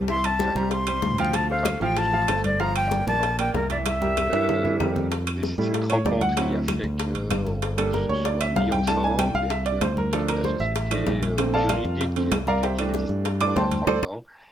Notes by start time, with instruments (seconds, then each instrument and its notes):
Already playing: fingered electric bass C2
0.08 grand piano E3 E4 E5, flute C6, high bongo, high conga
0.24 flute A5, high conga, high timbale, claves
0.39 grand piano G3 G4 C5, high bongo, high conga
0.55 fingered electric bass C2, grand piano G3 G4 C5, flute A#5, high conga
0.71 flute C6, high bongo, high timbale
0.87 grand piano G3 G4 C5, high conga, high timbale, claves
1.02 fingered electric bass D2, high bongo, low bongo, high conga
1.18 grand piano F3 F4 F5, flute G5, high conga, high timbale
1.33 flute A5, high bongo, high conga, high timbale, claves
1.50 grand piano A3 A4 C5, flute F5, high bongo, high conga
1.65 high bongo, high conga, high timbale, claves
1.81 fingered electric bass A1, grand piano F3 F4 F5, flute G5, high conga
1.97 flute A5, high bongo, high conga, high timbale
2.12 grand piano F3 F4 F5, high bongo, high conga
2.28 fingered electric bass G1, grand piano A3 A4 C5, high bongo, low bongo, high conga, high timbale, low timbale, claves
2.44 flute D5, high bongo, high conga, high timbale
2.60 grand piano F3 F4 F5, flute A#5, high bongo, high conga
2.76 flute G5, high conga, high timbale, claves
2.91 grand piano A#3 A#4 D5, high bongo, high conga
3.07 fingered electric bass A#1, grand piano A#3 A#4 D5, flute A5, high conga
3.23 high bongo, high conga, high timbale
3.39 grand piano A#3 A#4 D5, flute G5, high conga, high timbale, claves
3.54 fingered electric bass C2, flute A#4, high bongo, low bongo, high conga, low timbale
3.70 grand piano E3 E4 E5, flute D5, high conga, high timbale
3.86 flute E5, high bongo, high conga, high timbale, claves
4.01 grand piano G3 G4 A#4, high bongo, high conga
4.17 high bongo, high conga, high timbale, claves
4.32 fingered electric bass G2, grand piano E3 E4 E5, high timbale
4.49 high bongo, low conga, high timbale
4.64 grand piano E3 E4 E5, high bongo, low conga
4.80 fingered electric bass F2, grand piano G3 G4 A#4, high bongo, low bongo, low conga, low timbale, claves
4.96 high bongo, low conga, low timbale
5.12 high bongo, high conga, high timbale
5.27 high conga, high timbale, claves
5.43 high bongo, high conga, low timbale
5.58 fingered electric bass A2, grand piano G3 A3 E4, high conga
5.74 high bongo, high conga, high timbale
5.90 grand piano C#5, high conga, high timbale, claves
6.05 fingered electric bass D2, grand piano D5, high bongo, low bongo, high conga, low timbale
6.21 grand piano F#5, high conga, high timbale
6.37 grand piano F#3 C4 E4, high bongo, high conga, high timbale, claves
6.53 high bongo, high conga
6.68 high bongo, high conga, high timbale, low timbale, claves
6.83 fingered electric bass D2, high bongo, high conga
6.99 high bongo, high conga, high timbale
7.15 fingered electric bass A1, high conga, high timbale
7.30 fingered electric bass G1, high bongo, low bongo, high conga, high timbale, low timbale, claves
7.47 high bongo, high conga
7.62 high bongo, high conga, high timbale
7.77 grand piano G3 A#3 D4 A4, high conga, high timbale, claves
7.93 grand piano A#4, high bongo, high conga, low timbale
8.09 fingered electric bass D2, grand piano C#5, high conga
8.25 grand piano D5, high bongo, high conga, high timbale
8.40 grand piano E5, high conga, high timbale, claves
8.56 fingered electric bass C2, grand piano F5, high bongo, low bongo, high conga, low timbale
8.72 grand piano G5, high conga, high timbale
8.87 grand piano E3 A3 D4 A5, high bongo, high conga, high timbale, claves
9.03 grand piano G#5, high bongo, high conga
9.19 grand piano G5, high bongo, high conga, high timbale, low timbale, claves
9.35 fingered electric bass C2, grand piano F5, high bongo, high conga
9.50 grand piano E5, high bongo, high conga, high timbale
9.66 grand piano D5, high conga, high timbale
9.81 fingered electric bass D2, grand piano C5, high bongo, low bongo, high conga, high timbale, low timbale, claves
9.97 grand piano A#4, high bongo, high conga
10.13 grand piano F3 A3 D4 A4, high bongo, high conga, high timbale
10.28 grand piano A#4, high conga, high timbale, claves
10.44 grand piano C5, high bongo, high conga, low timbale
10.60 fingered electric bass A1, grand piano E5, high conga
10.75 high bongo, high conga, high timbale
10.91 grand piano F3 A3 D4, high conga, high timbale, claves
11.06 fingered electric bass A#1, high bongo, low bongo, high conga, low timbale
11.22 high conga, high timbale
11.38 grand piano D3 A3 C4, high bongo, high timbale, claves
11.54 grand piano A4 D5 F5 A5, high bongo, high conga
11.69 grand piano F4 A#4 D5 F5, high bongo, high conga, high timbale, low timbale, claves
11.84 fingered electric bass F2, high bongo, high conga
12.01 high bongo, high conga, high timbale
12.16 grand piano D3 A3 C4, high conga, high timbale
12.32 fingered electric bass C2, high bongo, low bongo, high conga, high timbale, low timbale, claves
12.47 grand piano A#4 D5 F5 A#5, high bongo, high conga
12.63 grand piano G4 C5 E5 G5, high bongo, high conga, high timbale
12.78 grand piano E3 A3 D4, high conga, high timbale, claves
12.94 high bongo, high conga, low timbale
13.09 fingered electric bass G2, high conga
13.25 high bongo, high conga, high timbale
13.41 grand piano E3 A3 D4 D5 D6, high conga, high timbale, claves
13.56 fingered electric bass D2, grand piano C5 G5 A5 C6, high bongo, low bongo, high conga, low timbale
13.71 high conga, high timbale
13.87 fingered electric bass D2, grand piano A4 C5 D5, low bongo, high conga, high timbale, claves